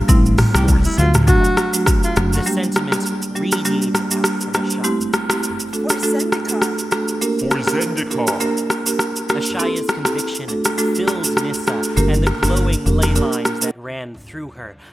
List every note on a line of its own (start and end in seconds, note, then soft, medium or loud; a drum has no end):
0.08 0.42 A1 loud
0.08 0.51 G3 medium
0.08 0.51 A3 medium
0.08 0.51 C4 medium
0.08 0.51 E4 loud
0.08 kick loud
0.08 shaker medium
0.26 shaker soft
0.38 cross-stick loud
0.38 mid tom loud
0.38 open hi-hat soft
0.38 shaker soft
0.54 0.86 C2 medium
0.54 0.95 G3 medium
0.54 0.95 A3 medium
0.54 0.95 C4 medium
0.54 0.95 E4 medium
0.54 0.67 G4 medium
0.54 cross-stick loud
0.54 shaker medium
0.68 kick medium
0.68 shaker medium
0.84 0.96 E4 medium
0.84 shaker medium
0.98 1.31 D2 medium
0.98 1.25 F#3 medium
0.98 1.25 A3 medium
0.98 1.26 D4 medium
0.98 1.12 F4 medium
0.98 1.26 F#4 medium
0.98 shaker medium
1.14 cross-stick medium
1.14 mid tom loud
1.14 shaker loud
1.27 1.70 F#3 medium
1.27 1.70 A3 medium
1.27 1.70 D4 medium
1.27 1.70 F#4 loud
1.27 1.71 F#4 loud
1.27 kick loud
1.27 shaker medium
1.44 shaker medium
1.57 cross-stick medium
1.57 shaker medium
1.73 1.89 F#3 medium
1.73 1.89 A3 medium
1.73 1.89 D4 medium
1.73 1.89 F#4 medium
1.73 shaker loud
1.86 kick loud
1.86 cross-stick medium
1.86 shaker medium
2.03 2.15 F4 medium
2.03 shaker medium
2.16 2.38 F#1 medium
2.16 2.34 F#3 medium
2.16 2.34 A3 medium
2.16 2.35 D4 medium
2.16 2.35 F#4 medium
2.16 cross-stick loud
2.16 shaker medium
2.33 2.45 F#4 medium
2.33 shaker medium
2.46 2.88 G3 medium
2.46 2.88 A#3 medium
2.46 2.89 D4 medium
2.46 2.89 G4 loud
2.46 shaker medium
2.63 shaker soft
2.76 cross-stick medium
2.76 shaker soft
2.92 3.32 G3 medium
2.92 3.32 A#3 medium
2.92 3.32 D4 medium
2.92 3.32 G4 medium
2.92 cross-stick loud
2.92 shaker medium
3.06 shaker medium
3.22 shaker soft
3.35 3.63 G3 medium
3.35 3.63 A#3 medium
3.35 3.63 D4 medium
3.35 3.63 G4 medium
3.35 shaker soft
3.52 cross-stick medium
3.52 shaker medium
3.65 4.07 G3 medium
3.65 4.07 A#3 medium
3.65 4.07 D4 medium
3.65 4.08 G4 medium
3.65 shaker medium
3.82 shaker medium
3.95 cross-stick medium
3.95 shaker medium
4.11 4.26 G3 medium
4.11 4.26 A#3 medium
4.11 4.27 D4 medium
4.11 4.27 G4 medium
4.11 shaker loud
4.24 cross-stick medium
4.24 shaker medium
4.41 shaker medium
4.54 4.72 G3 medium
4.54 4.72 A#3 medium
4.54 4.72 D4 medium
4.54 4.72 G4 medium
4.54 cross-stick medium
4.54 shaker medium
4.70 shaker medium
4.84 5.26 A3 medium
4.84 5.26 C4 medium
4.84 5.26 E4 medium
4.84 5.26 G4 loud
4.84 shaker medium
5.01 shaker soft
5.13 cross-stick medium
5.13 shaker soft
5.30 5.70 A3 medium
5.30 5.70 C4 medium
5.30 5.70 E4 medium
5.30 5.70 G4 medium
5.30 cross-stick loud
5.30 shaker medium
5.43 shaker medium
5.60 shaker medium
5.73 6.01 A3 medium
5.73 6.01 D4 medium
5.73 6.01 F#4 medium
5.73 6.01 A4 medium
5.73 shaker soft
5.89 cross-stick medium
5.89 shaker medium
6.03 6.45 A3 medium
6.03 6.45 D4 medium
6.03 6.45 F#4 medium
6.03 6.45 A4 loud
6.03 shaker medium
6.20 shaker medium
6.32 cross-stick medium
6.32 shaker medium
6.49 6.64 A3 medium
6.49 6.64 D4 medium
6.49 6.64 F#4 medium
6.49 6.64 A4 medium
6.49 shaker loud
6.62 cross-stick medium
6.62 shaker medium
6.79 shaker medium
6.91 7.10 A3 medium
6.91 7.10 D4 medium
6.91 7.10 F#4 medium
6.91 7.10 A4 medium
6.91 cross-stick medium
6.91 shaker medium
7.08 shaker medium
7.21 7.64 A#3 medium
7.21 7.64 D4 medium
7.21 7.64 G4 medium
7.21 7.64 A#4 loud
7.21 shaker medium
7.39 shaker soft
7.51 cross-stick medium
7.51 shaker soft
7.67 8.08 A#3 medium
7.67 8.08 D4 medium
7.67 8.08 G4 medium
7.67 8.08 A#4 medium
7.67 cross-stick medium
7.67 shaker medium
7.81 shaker medium
7.97 shaker medium
8.11 8.38 A#3 medium
8.11 8.38 D4 medium
8.11 8.38 G4 medium
8.11 8.39 A#4 medium
8.11 shaker soft
8.27 cross-stick medium
8.27 shaker medium
8.40 8.82 A#3 medium
8.40 8.83 D4 medium
8.40 8.83 G4 medium
8.40 8.83 A#4 loud
8.40 shaker medium
8.57 shaker medium
8.70 cross-stick medium
8.70 shaker medium
8.86 9.02 A#3 medium
8.86 9.02 D4 medium
8.86 9.02 G4 medium
8.86 9.02 A#4 medium
8.86 shaker loud
8.99 cross-stick medium
8.99 shaker medium
9.16 shaker medium
9.29 9.47 A#3 medium
9.29 9.47 D4 medium
9.29 9.48 G4 medium
9.29 9.48 A#4 medium
9.29 cross-stick medium
9.29 shaker medium
9.46 shaker medium
9.59 10.01 C4 medium
9.59 10.01 E4 medium
9.59 10.02 G4 medium
9.59 10.02 A4 loud
9.59 shaker medium
9.76 shaker soft
9.89 cross-stick medium
9.89 shaker soft
10.05 10.45 C4 medium
10.05 10.45 E4 medium
10.05 10.45 G4 medium
10.05 10.45 A4 medium
10.05 cross-stick medium
10.05 shaker medium
10.19 shaker medium
10.35 shaker medium
10.48 10.76 A3 medium
10.48 10.76 D4 medium
10.48 10.76 F#4 medium
10.48 10.76 A4 medium
10.48 shaker soft
10.65 cross-stick medium
10.65 shaker medium
10.78 11.20 A3 medium
10.78 11.20 D4 medium
10.78 11.20 F#4 medium
10.78 11.20 A4 loud
10.78 shaker medium
10.95 shaker medium
11.08 cross-stick medium
11.08 shaker medium
11.24 11.39 A3 medium
11.24 11.39 D4 medium
11.24 11.39 F#4 medium
11.24 11.40 A4 medium
11.24 shaker loud
11.37 cross-stick medium
11.37 shaker medium
11.54 shaker medium
11.67 11.85 A3 medium
11.67 11.85 D4 medium
11.67 11.85 F#4 medium
11.67 11.85 A4 medium
11.67 cross-stick medium
11.67 shaker medium
11.83 shaker medium
11.97 12.30 G1 loud
11.97 12.39 A#3 medium
11.97 12.39 D4 medium
11.97 12.39 G4 medium
11.97 12.39 A#4 loud
11.97 shaker medium
12.14 shaker soft
12.26 cross-stick medium
12.26 shaker soft
12.43 12.74 G1 medium
12.43 12.83 A#3 medium
12.43 12.83 D4 medium
12.43 12.83 G4 medium
12.43 12.83 A#4 medium
12.43 cross-stick medium
12.43 shaker medium
12.56 shaker medium
12.73 shaker medium
12.86 13.19 F1 medium
12.86 13.14 A#3 medium
12.86 13.14 D4 medium
12.86 13.14 G4 medium
12.86 13.14 A#4 medium
12.86 shaker soft
13.02 cross-stick medium
13.02 shaker medium
13.15 13.58 A#3 medium
13.15 13.58 D4 medium
13.15 13.58 G4 medium
13.15 13.58 A#4 loud
13.15 shaker medium
13.33 shaker medium
13.45 cross-stick medium
13.45 shaker medium
13.62 13.71 A#3 medium
13.62 13.71 D4 medium
13.62 13.71 G4 medium
13.62 13.71 A#4 medium
13.62 shaker loud